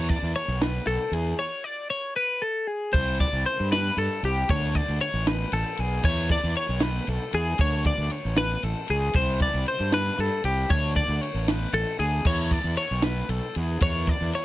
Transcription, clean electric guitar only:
0.09 0.35 D5 medium
0.36 0.62 C#5 medium
0.62 0.87 B4 medium
0.87 1.13 A4 medium
1.13 1.39 G#4 medium
1.39 1.64 C#5 medium
1.64 1.90 D5 medium
1.90 2.16 C#5 medium
2.16 2.42 B4 medium
2.42 2.67 A4 medium
2.67 2.94 G#4 medium
2.93 3.19 C5 medium
3.20 3.46 D5 medium
3.46 3.72 C5 medium
3.72 3.98 B4 medium
3.98 4.24 A4 medium
4.25 4.50 G4 medium
4.50 4.75 C#5 loud
4.75 5.01 D5 medium
5.01 5.27 C#5 medium
5.27 5.53 B4 medium
5.53 5.80 A4 medium
5.80 6.05 G#4 medium
6.05 6.30 C#5 medium
6.31 6.56 D5 medium
6.57 6.83 C#5 medium
6.83 7.09 B4 medium
7.09 7.34 A4 medium
7.34 7.60 G#4 medium
7.61 7.86 C#5 loud
7.87 8.12 D5 medium
8.12 8.37 C#5 medium
8.38 8.64 B4 medium
8.64 8.89 A4 medium
8.90 9.15 G#4 medium
9.16 9.41 C5 medium
9.42 9.67 D5 medium
9.68 9.93 C5 medium
9.94 10.19 B4 medium
10.20 10.45 A4 medium
10.45 10.71 G4 medium
10.70 10.96 C#5 loud
10.96 11.21 D5 medium
11.21 11.48 C#5 medium
11.48 11.74 B4 medium
11.74 11.99 A4 medium
11.99 12.26 G#4 medium
12.27 12.52 C#5 loud
12.52 12.77 D5 medium
12.77 13.04 C#5 medium
13.04 13.30 B4 medium
13.30 13.56 A4 medium
13.56 13.82 G#4 medium
13.82 14.09 C#5 medium
14.09 14.35 D5 medium
14.35 14.45 C#5 medium

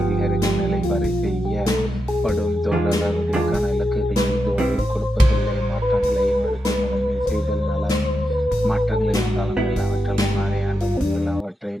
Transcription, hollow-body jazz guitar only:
0.00 1.55 F3 medium
0.00 1.56 B3 medium
2.72 2.90 E3 medium
2.72 2.90 G#3 medium
2.72 2.91 D4 medium
2.72 2.91 F4 medium
3.33 3.52 E3 medium
3.33 3.52 G#3 medium
3.33 3.52 D4 medium
3.33 3.53 F4 medium
4.58 4.77 G3 medium
4.58 4.77 C4 medium
4.58 4.77 E4 medium
9.57 10.35 B3 medium
9.57 10.35 E4 medium

